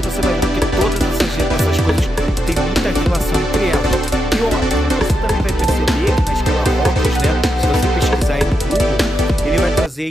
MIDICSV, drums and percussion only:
0, 0, Header, 1, 2, 480
1, 0, Start_track
1, 0, Key_signature, 1, "minor"
1, 0, Tempo, 389610
1, 520, Time_signature, 4, 2, 24, 8
1, 12146, End_track
2, 0, Start_track
2, 0, Title_t, "Drums"
2, 41, Note_on_c, 9, 42, 83
2, 164, Note_off_c, 9, 42, 0
2, 281, Note_on_c, 9, 42, 73
2, 404, Note_off_c, 9, 42, 0
2, 521, Note_on_c, 9, 42, 77
2, 644, Note_off_c, 9, 42, 0
2, 761, Note_on_c, 9, 37, 60
2, 761, Note_on_c, 9, 42, 66
2, 884, Note_off_c, 9, 37, 0
2, 884, Note_off_c, 9, 42, 0
2, 1000, Note_on_c, 9, 42, 78
2, 1123, Note_off_c, 9, 42, 0
2, 1131, Note_on_c, 9, 42, 48
2, 1185, Note_off_c, 9, 42, 0
2, 1185, Note_on_c, 9, 42, 65
2, 1240, Note_off_c, 9, 42, 0
2, 1240, Note_on_c, 9, 42, 66
2, 1363, Note_off_c, 9, 42, 0
2, 1480, Note_on_c, 9, 38, 120
2, 1480, Note_on_c, 9, 42, 79
2, 1603, Note_off_c, 9, 38, 0
2, 1603, Note_off_c, 9, 42, 0
2, 1720, Note_on_c, 9, 42, 65
2, 1843, Note_off_c, 9, 42, 0
2, 1960, Note_on_c, 9, 42, 85
2, 2083, Note_off_c, 9, 42, 0
2, 2200, Note_on_c, 9, 42, 65
2, 2323, Note_off_c, 9, 42, 0
2, 2330, Note_on_c, 9, 37, 76
2, 2440, Note_on_c, 9, 36, 124
2, 2440, Note_on_c, 9, 42, 75
2, 2454, Note_off_c, 9, 37, 0
2, 2563, Note_off_c, 9, 36, 0
2, 2563, Note_off_c, 9, 42, 0
2, 2679, Note_on_c, 9, 37, 55
2, 2679, Note_on_c, 9, 42, 66
2, 2803, Note_off_c, 9, 37, 0
2, 2803, Note_off_c, 9, 42, 0
2, 2811, Note_on_c, 9, 36, 62
2, 2919, Note_on_c, 9, 42, 78
2, 2934, Note_off_c, 9, 36, 0
2, 3043, Note_off_c, 9, 42, 0
2, 3051, Note_on_c, 9, 42, 48
2, 3105, Note_off_c, 9, 42, 0
2, 3105, Note_on_c, 9, 42, 65
2, 3159, Note_off_c, 9, 42, 0
2, 3159, Note_on_c, 9, 42, 65
2, 3283, Note_off_c, 9, 42, 0
2, 3399, Note_on_c, 9, 38, 124
2, 3399, Note_on_c, 9, 42, 75
2, 3523, Note_off_c, 9, 38, 0
2, 3523, Note_off_c, 9, 42, 0
2, 3640, Note_on_c, 9, 42, 63
2, 3763, Note_off_c, 9, 42, 0
2, 3771, Note_on_c, 9, 36, 116
2, 3880, Note_on_c, 9, 42, 81
2, 3894, Note_off_c, 9, 36, 0
2, 4003, Note_off_c, 9, 42, 0
2, 4120, Note_on_c, 9, 42, 64
2, 4243, Note_off_c, 9, 42, 0
2, 4360, Note_on_c, 9, 42, 69
2, 4483, Note_off_c, 9, 42, 0
2, 4600, Note_on_c, 9, 37, 59
2, 4600, Note_on_c, 9, 42, 65
2, 4723, Note_off_c, 9, 37, 0
2, 4723, Note_off_c, 9, 42, 0
2, 4839, Note_on_c, 9, 42, 75
2, 4963, Note_off_c, 9, 42, 0
2, 4971, Note_on_c, 9, 42, 48
2, 5025, Note_off_c, 9, 42, 0
2, 5025, Note_on_c, 9, 42, 61
2, 5080, Note_off_c, 9, 42, 0
2, 5080, Note_on_c, 9, 42, 63
2, 5203, Note_off_c, 9, 42, 0
2, 5320, Note_on_c, 9, 38, 116
2, 5320, Note_on_c, 9, 42, 71
2, 5443, Note_off_c, 9, 38, 0
2, 5443, Note_off_c, 9, 42, 0
2, 5560, Note_on_c, 9, 42, 64
2, 5683, Note_off_c, 9, 42, 0
2, 5799, Note_on_c, 9, 42, 74
2, 5922, Note_off_c, 9, 42, 0
2, 6040, Note_on_c, 9, 42, 65
2, 6163, Note_off_c, 9, 42, 0
2, 6170, Note_on_c, 9, 37, 76
2, 6279, Note_on_c, 9, 42, 75
2, 6280, Note_on_c, 9, 36, 122
2, 6293, Note_off_c, 9, 37, 0
2, 6402, Note_off_c, 9, 42, 0
2, 6403, Note_off_c, 9, 36, 0
2, 6520, Note_on_c, 9, 37, 60
2, 6520, Note_on_c, 9, 42, 62
2, 6643, Note_off_c, 9, 37, 0
2, 6643, Note_off_c, 9, 42, 0
2, 6651, Note_on_c, 9, 36, 62
2, 6759, Note_on_c, 9, 42, 81
2, 6774, Note_off_c, 9, 36, 0
2, 6883, Note_off_c, 9, 42, 0
2, 6891, Note_on_c, 9, 42, 48
2, 6945, Note_off_c, 9, 42, 0
2, 6945, Note_on_c, 9, 42, 60
2, 7000, Note_off_c, 9, 42, 0
2, 7000, Note_on_c, 9, 42, 62
2, 7123, Note_off_c, 9, 42, 0
2, 7239, Note_on_c, 9, 38, 118
2, 7239, Note_on_c, 9, 42, 77
2, 7363, Note_off_c, 9, 38, 0
2, 7363, Note_off_c, 9, 42, 0
2, 7480, Note_on_c, 9, 42, 61
2, 7603, Note_off_c, 9, 42, 0
2, 7611, Note_on_c, 9, 36, 114
2, 7720, Note_on_c, 9, 42, 80
2, 7734, Note_off_c, 9, 36, 0
2, 7844, Note_off_c, 9, 42, 0
2, 7960, Note_on_c, 9, 42, 64
2, 8084, Note_off_c, 9, 42, 0
2, 8200, Note_on_c, 9, 42, 76
2, 8324, Note_off_c, 9, 42, 0
2, 8441, Note_on_c, 9, 37, 64
2, 8441, Note_on_c, 9, 42, 65
2, 8564, Note_off_c, 9, 37, 0
2, 8564, Note_off_c, 9, 42, 0
2, 8681, Note_on_c, 9, 42, 81
2, 8804, Note_off_c, 9, 42, 0
2, 8812, Note_on_c, 9, 42, 49
2, 8866, Note_off_c, 9, 42, 0
2, 8866, Note_on_c, 9, 42, 68
2, 8920, Note_off_c, 9, 42, 0
2, 8920, Note_on_c, 9, 42, 71
2, 9043, Note_off_c, 9, 42, 0
2, 9161, Note_on_c, 9, 38, 108
2, 9161, Note_on_c, 9, 42, 76
2, 9284, Note_off_c, 9, 38, 0
2, 9284, Note_off_c, 9, 42, 0
2, 9401, Note_on_c, 9, 42, 68
2, 9524, Note_off_c, 9, 42, 0
2, 9641, Note_on_c, 9, 42, 83
2, 9764, Note_off_c, 9, 42, 0
2, 9881, Note_on_c, 9, 42, 67
2, 10004, Note_off_c, 9, 42, 0
2, 10012, Note_on_c, 9, 37, 87
2, 10120, Note_on_c, 9, 36, 110
2, 10121, Note_on_c, 9, 42, 82
2, 10135, Note_off_c, 9, 37, 0
2, 10243, Note_off_c, 9, 36, 0
2, 10244, Note_off_c, 9, 42, 0
2, 10361, Note_on_c, 9, 37, 64
2, 10361, Note_on_c, 9, 42, 71
2, 10484, Note_off_c, 9, 37, 0
2, 10484, Note_off_c, 9, 42, 0
2, 10491, Note_on_c, 9, 36, 59
2, 10601, Note_on_c, 9, 42, 81
2, 10614, Note_off_c, 9, 36, 0
2, 10724, Note_off_c, 9, 42, 0
2, 10731, Note_on_c, 9, 42, 50
2, 10786, Note_off_c, 9, 42, 0
2, 10786, Note_on_c, 9, 42, 67
2, 10840, Note_off_c, 9, 42, 0
2, 10840, Note_on_c, 9, 42, 69
2, 10964, Note_off_c, 9, 42, 0
2, 11080, Note_on_c, 9, 38, 116
2, 11080, Note_on_c, 9, 42, 78
2, 11203, Note_off_c, 9, 38, 0
2, 11203, Note_off_c, 9, 42, 0
2, 11320, Note_on_c, 9, 42, 70
2, 11443, Note_off_c, 9, 42, 0
2, 11451, Note_on_c, 9, 36, 109
2, 11560, Note_on_c, 9, 42, 79
2, 11575, Note_off_c, 9, 36, 0
2, 11684, Note_off_c, 9, 42, 0
2, 11800, Note_on_c, 9, 42, 71
2, 11923, Note_off_c, 9, 42, 0
2, 12041, Note_on_c, 9, 42, 81
2, 12146, Note_off_c, 9, 42, 0
2, 12146, End_track
0, 0, End_of_file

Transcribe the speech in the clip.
você vai vendo que todas essas, essas coisas têm muita relação entre elas. E óbvio, você também vai perceber que na escala Rocks, né? Se você pesquisar aí no Google, ele vai trazer